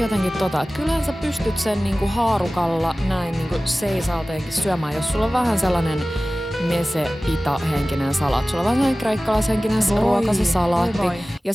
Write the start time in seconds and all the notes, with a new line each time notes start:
Already playing: A2 E3 A4
0.15 A1 A2 E3 G4, closed hi-hat
0.33 D2 A2 F#3 G4, snare, closed hi-hat
0.68 D2 A2 F#3 E4, closed hi-hat
0.87 E2 A2 G3, kick, closed hi-hat
1.21 E2 A2 G3, closed hi-hat
1.39 E2 A2 F#3 E4, kick, snare, closed hi-hat
1.58 F#4
1.74 F#1 A2 F#3 G#4, closed hi-hat
1.92 E1 E2 B2 B4, kick, closed hi-hat
2.27 E1 E2 B2, closed hi-hat
2.45 A1 E2 C#3, snare, closed hi-hat
2.79 A1 E2 C#3, closed hi-hat
2.98 B1 E2 D3 G#4, kick, snare, closed hi-hat
3.19 G#4
3.33 B1 E2 D3 F#4, closed hi-hat
3.51 B1 E2 C#3 E4, kick, snare, closed hi-hat
3.85 B1 E2 C#3, snare
3.99 snare
4.04 A1 A2 E3, kick, closed hi-hat
4.38 A1 A2 E3, closed hi-hat
4.56 D2 A2 F#3, snare, closed hi-hat
4.91 D2 A2 F#3 E4, closed hi-hat
5.09 E2 A2 G3 C#4, kick, closed hi-hat
5.44 E2 A2 G3 E4, closed hi-hat
5.63 E2 A2 F#3 A4, kick, snare, closed hi-hat
5.97 E2 A2 F#3 A#4, closed hi-hat
6.16 A1 A2 E3, kick, closed hi-hat
6.50 A1 A2 E3 B4, closed hi-hat
6.68 D2 A2 F#3 A4, snare, closed hi-hat
7.04 D2 A2 F#3 B4, closed hi-hat
7.22 E2 A2 G3 A#4, kick, closed hi-hat
7.56 E2 A2 G3 A4, closed hi-hat
7.75 E2 A2 F#3, kick, snare, closed hi-hat
8.10 F#1 A2 F#3 G4, closed hi-hat
8.28 E1 E2 B2 G#4, kick, closed hi-hat
8.63 E1 E2 B2 G4, closed hi-hat
8.81 A1 E2 C#3 G4, snare, closed hi-hat
9.16 A1 E2 C#3 E4, closed hi-hat
9.34 B1 E2 D3, kick, closed hi-hat
9.69 B1 E2 D3, closed hi-hat
9.87 B1 E2 C#3, kick, snare, closed hi-hat
10.22 B1 E2 C#3, closed hi-hat
10.40 E1 E2 B2, kick, closed hi-hat
10.75 E1 E2 B2, closed hi-hat
10.94 A1 E2 C#3, snare, closed hi-hat
11.28 A1 E2 C#3, closed hi-hat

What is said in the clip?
jotenkin tota, että kyllähän sä pystyt sen niinku haarukalla näin niinku seisalteenkin syömään, jos sulla on vähän sellainen mese pita henkinen salat. Sulla on vähän sellainen kreikkalaishenkinen Voi, ruokasa salaatti. voi, voi. Ja